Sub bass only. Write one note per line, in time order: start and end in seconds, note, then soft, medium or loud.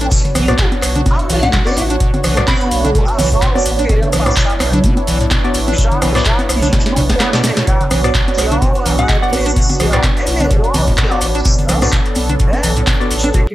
0.35 0.55 B1 loud
0.82 1.03 B1 medium
1.29 1.50 B1 loud
1.77 1.97 A1 medium
2.24 2.44 B1 loud
2.71 2.92 B1 medium
3.19 3.39 B1 loud
3.66 3.86 A1 medium
4.13 4.33 B1 loud
4.60 4.81 B1 medium
5.08 5.28 B1 loud
5.55 5.75 A1 medium
6.02 6.22 B1 loud
6.49 6.70 B1 medium
6.97 7.17 B1 loud
7.91 8.11 B1 loud
8.38 8.59 B1 medium
8.85 9.06 B1 loud
9.33 9.53 A1 medium
9.80 10.00 B1 loud
10.27 10.48 B1 medium
10.74 10.95 B1 loud
11.22 11.42 A1 medium
11.69 11.89 B1 loud
12.16 12.36 B1 medium
12.63 12.84 B1 loud
13.11 13.31 A1 medium